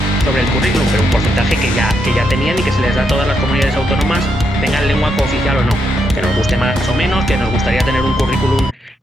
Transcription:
Already playing: G1 G2 D3 G3
0.21 D#1 D#2 A#2 D#3, kick
0.47 C#1 C#2 G#2, high tom
0.61 C1 C2 G2, snare
0.73 G1 G2 D3 G3, snare
0.87 snare
0.99 F1 F2 C3, mid tom
1.12 G#1 G#2 D#3, kick
1.25 G1 G2 D3 G3, floor tom
1.38 floor tom
1.51 C1 C2 G2 C3, kick, crash, china
1.78 C1 C2 G2 B4
1.91 C2 G2, kick
2.05 C1 C2 G2 C5, china
2.31 C2 G2, kick
2.43 C2 G2
2.57 C1 C2 G2 C5, snare, china
2.83 C1 C2 G2 D#5
2.97 C2 G2
3.09 C1 C2 G2, kick, china
3.35 C1 C2 G2 D5
3.48 C2 G2
3.62 C1 C2 G2, kick, china
3.66 G5
3.86 C1 C2 G2
4.01 C2 G2, kick
4.13 C1 C2 G2 F5, china
4.40 C1 C2 G2, kick
4.54 C2 G2
4.66 C1 C2 G2 D#5, snare, china
4.94 C2 G2 C#5
5.06 C2 G2
5.19 C#1 C#2 G#2 C#3, kick, china
5.45 B1 C#2 G#2
5.58 C#2 G#2
5.71 C1 C2 G2 C3, kick, china
5.96 C1 C2 G2 D5
6.10 C2 G2, kick
6.22 C1 C2 G2 D#5, china
6.49 C2 G2, kick
6.63 C2 G2
6.75 C1 C2 G2 D#5, snare, china
7.01 C1 C2 G2 G5
7.15 C2 G2
7.28 C1 C2 G2, kick, china
7.54 C1 C2 G2 G5
7.68 C2 G2
7.80 C1 C2 G2 C6, kick, china
8.06 C1 C2 G2
8.19 C2 G2, kick
8.32 C1 C2 G2 B5, china
8.59 D1 C2 G2, kick

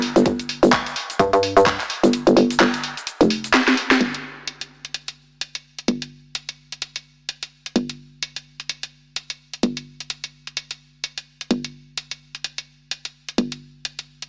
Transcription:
Already playing: G1
0.02 open hi-hat
0.16 G1, closed hi-hat, cabasa
0.26 G1, kick, closed hi-hat, cabasa
0.39 closed hi-hat, cabasa
0.49 open hi-hat
0.63 G1, closed hi-hat, cabasa
0.72 kick, clap, closed hi-hat, cabasa
0.86 closed hi-hat, cabasa
0.96 open hi-hat
1.10 closed hi-hat, cabasa
1.19 G2, kick, closed hi-hat, cabasa
1.33 G2, closed hi-hat, cabasa
1.43 open hi-hat
1.57 G2, closed hi-hat, cabasa
1.66 kick, clap, closed hi-hat, cabasa
1.80 clap, closed hi-hat, cabasa
1.90 open hi-hat
2.03 G1, closed hi-hat, cabasa
2.13 closed hi-hat, cabasa
2.27 G1, closed hi-hat, cabasa
2.37 G1, open hi-hat
2.50 closed hi-hat, cabasa
2.60 G1, clap, closed hi-hat, cabasa
2.74 closed hi-hat, cabasa
2.84 open hi-hat
2.97 closed hi-hat, cabasa
3.07 closed hi-hat, cabasa
3.21 F1, closed hi-hat, cabasa
3.30 open hi-hat
3.44 closed hi-hat, cabasa
3.54 snare, clap, closed hi-hat, cabasa
3.68 snare, closed hi-hat, cabasa
3.77 open hi-hat
3.91 snare, closed hi-hat, cabasa
4.01 G1, closed hi-hat
4.14 closed hi-hat
4.48 closed hi-hat
4.61 closed hi-hat
4.85 closed hi-hat
4.94 closed hi-hat
5.08 closed hi-hat
5.41 closed hi-hat
5.55 closed hi-hat
5.79 closed hi-hat
5.88 G1, closed hi-hat
6.02 closed hi-hat
6.35 closed hi-hat
6.49 closed hi-hat
6.72 closed hi-hat
6.82 closed hi-hat
6.96 closed hi-hat
7.29 closed hi-hat
7.43 closed hi-hat
7.66 closed hi-hat
7.76 G1, closed hi-hat
7.89 closed hi-hat
8.23 closed hi-hat
8.36 closed hi-hat
8.60 closed hi-hat
8.69 closed hi-hat
8.83 closed hi-hat
9.16 closed hi-hat
9.30 closed hi-hat
9.53 closed hi-hat
9.63 G1, closed hi-hat
9.77 closed hi-hat
10.00 closed hi-hat
10.10 closed hi-hat
10.24 closed hi-hat
10.47 closed hi-hat
10.57 closed hi-hat
10.71 closed hi-hat
11.04 closed hi-hat
11.18 closed hi-hat
11.41 closed hi-hat
11.51 G1, closed hi-hat
11.64 closed hi-hat
11.98 closed hi-hat
12.11 closed hi-hat
12.35 closed hi-hat
12.44 closed hi-hat
12.58 closed hi-hat
12.91 closed hi-hat
13.05 closed hi-hat
13.29 closed hi-hat
13.38 G1, closed hi-hat
13.52 closed hi-hat
13.85 closed hi-hat
13.99 closed hi-hat
14.22 closed hi-hat

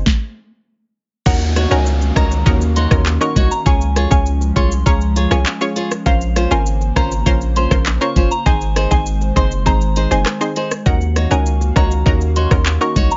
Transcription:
0.06 kick, snare
1.26 D#2 D#3 A#3 C#4 D#4 F#4 A#4 F5 F#5, kick, crash, downlifter, shaker
1.41 shaker
1.56 D#4 F#4 C#5, cross-stick, closed hi-hat, shaker
1.71 C#2 C#4 D#4 F#4 A#4 G#5, shaker
1.86 shaker
2.01 muted nylon-string guitar stroke, shaker
2.16 C#2 C#4 D#4 F#4 A#4 C#5 A#5, kick, cross-stick, closed hi-hat, shaker
2.32 shaker
2.46 D#2 C#4 D#4 F#4 A#4, kick, shaker
2.61 shaker
2.76 D#4 F#4 C#5 C6, closed hi-hat, shaker
2.91 D#2 C#4 D#4 F#4 A#4, kick, cross-stick, shaker
3.06 clap, shaker
3.21 C#4 D#4 F#4 A#4 C#6, shaker
3.36 C2 D#4 F#4 C#5, kick, closed hi-hat, shaker
3.51 A#5, shaker
3.66 C#2 F3 G#3 C#4 F4 G#4 C#5 G#5, kick, shaker
3.81 shaker
3.96 F4 G#4 C#5, cross-stick, closed hi-hat, shaker
4.11 C#2 C#4 F4 G#4 C#5 G#5, kick, shaker
4.26 shaker
4.41 muted nylon-string guitar stroke, shaker
4.56 C2 C#4 F4 G#4 C#5 C6, kick, closed hi-hat, shaker
4.72 shaker
4.86 C#2 C#4 F4 G#4 C#5 A#5, kick, shaker
5.01 shaker
5.16 F4 G#4 C#5, closed hi-hat, shaker
5.31 C2 C#4 F4 G#4 C#5 G#5, cross-stick, shaker
5.46 clap, shaker
5.61 C#4 F4 G#4 C#5, shaker
5.76 F4 G#4 C#5, closed hi-hat, shaker
5.91 cross-stick, shaker
6.06 A#1 C#3 A#3 C#4 F4 A#4 C5 F5, kick, shaker
6.21 shaker
6.36 C#4 F4 C5, cross-stick, closed hi-hat, shaker
6.51 G#1 C#4 F4 A#4 C5 G#5, shaker
6.66 shaker
6.81 muted nylon-string guitar stroke, shaker
6.96 G#1 C#4 F4 A#4 C5 A#5, kick, cross-stick, closed hi-hat, shaker
7.12 shaker
7.26 A#1 C#4 F4 A#4 C5, kick, shaker
7.41 shaker
7.56 C#4 F4 C5 C6, closed hi-hat, shaker
7.71 A#1 C#4 F4 A#4 C5, kick, cross-stick, shaker
7.86 clap, shaker
8.01 C#4 F4 A#4 C5 C#6, shaker
8.16 F#1 C#4 F4 C5, kick, closed hi-hat, shaker
8.31 A#5, shaker
8.46 G#1 D#3 G#3 C4 D#4 G#4 C5 G#5, kick, shaker
8.61 shaker
8.76 D#4 G#4 C5, cross-stick, closed hi-hat, shaker
8.91 G#1 C4 D#4 G#4 C5 G#5, kick, shaker
9.06 shaker
9.21 muted nylon-string guitar stroke, shaker
9.36 F#1 C4 D#4 G#4 C5 C6, kick, closed hi-hat, shaker
9.52 shaker
9.66 G#1 C4 D#4 G#4 C5 A#5, kick, shaker
9.81 shaker
9.96 D#4 G#4 C5, closed hi-hat, shaker
10.11 F#1 C4 D#4 G#4 C5 G#5, shaker
10.26 cross-stick, clap, shaker
10.41 C4 D#4 G#4 C5, shaker
10.56 D#4 G#4 C5, closed hi-hat, shaker
10.71 cross-stick, shaker
10.86 D#2 D#3 A#3 C#4 D#4 F#4 A#4 F5 F#5, kick, shaker
11.01 shaker
11.16 D#4 F#4 C#5, cross-stick, closed hi-hat, shaker
11.31 C#2 C#4 D#4 F#4 A#4 G#5, shaker
11.46 shaker
11.61 muted nylon-string guitar stroke, shaker
11.76 C#2 C#4 D#4 F#4 A#4 C#5 A#5, kick, cross-stick, closed hi-hat, shaker
11.91 shaker
12.06 D#2 C#4 D#4 F#4 A#4, kick, shaker
12.21 shaker
12.36 D#4 F#4 C#5 C6, closed hi-hat, shaker
12.51 D#2 C#4 D#4 F#4 A#4, kick, cross-stick, shaker
12.66 clap, shaker
12.81 C#4 D#4 F#4 A#4 C#6, shaker
12.96 C2 D#4 F#4 C#5, kick, closed hi-hat, shaker
13.11 A#5, shaker

